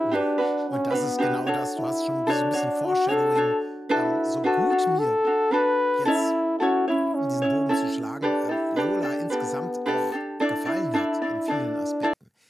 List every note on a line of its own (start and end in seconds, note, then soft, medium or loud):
0.00 0.12 D4 medium
0.00 0.16 E4 loud
0.00 0.13 F#4 medium
0.00 0.10 G4 medium
0.00 0.12 B4 medium
0.11 0.39 D4 medium
0.11 0.67 D4 medium
0.11 0.39 F#4 medium
0.11 0.39 G4 medium
0.11 0.37 B4 medium
0.38 0.94 D4 soft
0.38 0.92 F#4 soft
0.38 0.89 B4 medium
0.69 0.98 C#4 medium
0.90 1.19 D4 soft
0.90 1.19 F#4 soft
0.90 1.19 B4 medium
0.96 1.49 B3 medium
1.18 1.47 D4 medium
1.18 1.46 F#4 medium
1.18 1.46 G4 medium
1.18 1.46 B4 medium
1.47 2.27 D4 medium
1.47 2.29 F#4 medium
1.47 2.26 A4 medium
1.47 2.28 C#5 medium
1.77 2.33 E4 medium
2.27 2.55 D4 medium
2.27 2.54 F#4 medium
2.27 2.54 A4 medium
2.27 2.52 C#5 medium
2.32 2.87 D4 medium
2.53 3.11 D4 soft
2.53 3.10 F#4 soft
2.53 3.07 C#5 medium
2.85 3.12 F#4 loud
3.09 3.35 D4 soft
3.09 3.36 F#4 soft
3.09 3.64 A4 loud
3.09 3.36 C#5 medium
3.35 3.90 D4 medium
3.35 3.90 F#4 medium
3.35 3.91 A4 medium
3.35 3.89 C#5 medium
3.89 4.43 D4 medium
3.89 4.41 E4 medium
3.89 4.44 F#4 medium
3.89 4.46 A4 medium
3.89 4.42 B4 medium
4.44 4.71 D4 medium
4.44 5.00 F#4 medium
4.44 4.70 F#4 medium
4.44 4.69 A4 medium
4.44 4.70 B4 medium
4.70 5.26 D4 soft
4.70 5.25 F#4 soft
4.70 5.25 A4 soft
4.99 5.53 A4 loud
5.25 5.51 D4 soft
5.25 5.52 F#4 soft
5.25 5.52 A4 medium
5.51 6.06 D4 medium
5.51 6.07 F#4 medium
5.51 6.05 A4 medium
5.51 6.06 B4 medium
5.51 6.06 B4 loud
6.05 6.60 C#4 medium
6.05 6.57 E4 loud
6.05 6.61 E4 medium
6.05 6.60 A4 medium
6.05 6.61 C#5 medium
6.59 6.88 C#4 medium
6.59 6.88 E4 medium
6.59 6.85 F#4 medium
6.59 6.87 A4 medium
6.59 6.86 C#5 medium
6.88 7.43 C#4 soft
6.88 7.16 E4 medium
6.88 7.42 E4 soft
6.88 7.41 C#5 medium
7.14 7.96 C#4 medium
7.42 7.69 C#4 soft
7.42 7.69 E4 medium
7.42 7.69 C#5 medium
7.69 8.22 C#4 medium
7.69 8.23 E4 medium
7.69 8.22 A4 medium
7.69 8.24 C#5 medium
8.22 8.50 D4 medium
8.22 8.53 D4 medium
8.22 8.50 G4 medium
8.22 8.48 A4 medium
8.22 8.50 B4 medium
8.49 8.76 D4 soft
8.49 8.79 E4 medium
8.49 8.77 G4 soft
8.49 8.77 A4 soft
8.76 9.04 D4 medium
8.76 9.33 D4 medium
8.76 9.03 G4 medium
8.76 9.01 A4 medium
8.76 9.04 B4 medium
9.03 9.30 D4 soft
9.03 9.29 G4 soft
9.03 9.31 A4 medium
9.30 10.13 B3 medium
9.30 9.86 D4 medium
9.30 9.86 G4 medium
9.30 9.88 A4 medium
9.30 9.84 B4 soft
9.86 10.13 D4 medium
9.86 10.12 G4 medium
9.86 10.11 A4 medium
9.86 10.13 B4 medium
10.12 10.40 D4 soft
10.12 10.40 G4 soft
10.12 10.39 A4 medium
10.40 10.52 D4 medium
10.40 10.67 D4 medium
10.40 10.65 E4 medium
10.40 10.67 A4 medium
10.40 10.64 D5 medium
10.66 10.93 D4 soft
10.66 10.94 E4 soft
10.66 10.93 E4 medium
10.66 10.93 D5 soft
10.94 11.21 D4 medium
10.94 11.22 E4 medium
10.94 11.52 E4 medium
10.94 11.21 A4 medium
10.94 11.21 D5 medium
11.22 11.48 D4 soft
11.22 11.49 E4 soft
11.22 11.49 D5 soft
11.48 12.03 D4 medium
11.48 12.13 D4 medium
11.48 12.03 E4 medium
11.48 12.02 A4 medium
11.48 12.04 D5 medium
12.03 12.13 D4 medium
12.03 12.13 E4 medium
12.03 12.13 A4 medium
12.03 12.13 D5 medium